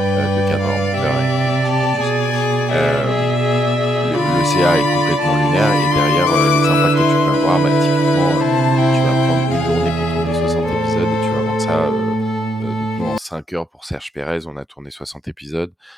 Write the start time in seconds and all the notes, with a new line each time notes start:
Already playing: G2 B4 D5 G5
0.24 B4
0.59 B4 F5
0.93 C3 G4 E5
1.27 G4
1.63 G4 A5
1.98 B2 G#4 G#5
2.32 G#4
2.69 G#4 E5
3.04 B2 G#4 D5 E5
3.39 G#4
3.78 G#4
4.14 D3 F4 D5 B5
4.51 F4
4.84 F4
5.20 D3 F4 A5
5.56 F4 B5
5.90 F4 C6
6.26 D3 E4 B4 D6
6.61 E4 E6
6.95 E4 C6
7.31 D3 E4 B4 B5
7.67 E4
8.01 E4
8.39 C3 E4 C5 A5
8.74 E4 G5
9.12 E4
9.50 E2 G#4 F5
9.86 G#4 E5
10.27 G#4 D5
10.66 A2 A4 C5
11.05 A4
11.45 A4
11.83 A2 A4
12.22 A4
12.64 A4
13.02 A2 E4 C5 A5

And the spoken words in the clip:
deux cadreurs monteurs et une community manager. Euh, le, CA est complètement lunaire et derrière euh, les impacts que tu peux avoir, bah, typiquement, euh, tu vas prendre une journée pour tourner 60 épisodes et tu vas vendre ça. Euh, euh, donc nous, en 5 heures pour Serge Pérez, on a tourné 60 épisodes